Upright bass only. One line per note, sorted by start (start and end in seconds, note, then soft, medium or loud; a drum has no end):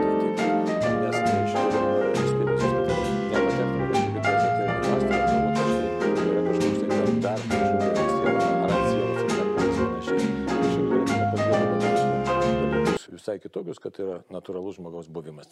0.00 0.77 F2 medium
0.80 1.24 A#2 medium
1.25 1.53 G#2 medium
1.54 muted upright bass stroke soft
1.69 2.13 G2 medium
2.14 2.58 C2 medium
2.59 3.03 D#2 medium
3.03 3.47 C#2 medium
3.48 3.76 C2 medium
3.77 muted upright bass stroke soft
3.93 4.37 G#1 medium
4.37 4.81 A#1 medium
4.82 5.25 C2 medium
5.26 5.69 D2 medium
5.70 6.14 E2 medium
6.15 6.59 F2 medium
6.60 7.04 G#2 medium
7.04 7.48 A#2 medium
7.49 7.77 G2 medium
7.79 muted upright bass stroke soft
7.94 8.09 D#2 medium
8.09 8.22 C#2 soft
8.23 8.38 A#1 medium
8.39 8.82 F2 medium
8.83 9.27 A#2 medium
9.28 9.71 G2 medium
9.72 10.16 D#2 medium
10.17 10.44 C#2 medium
10.46 muted upright bass stroke soft
10.61 10.89 A#1 medium
10.90 muted upright bass stroke soft
11.06 11.50 G#1 medium
11.51 11.94 A#1 medium
11.95 12.39 C2 medium
12.40 12.83 D2 medium
12.85 12.97 F2 medium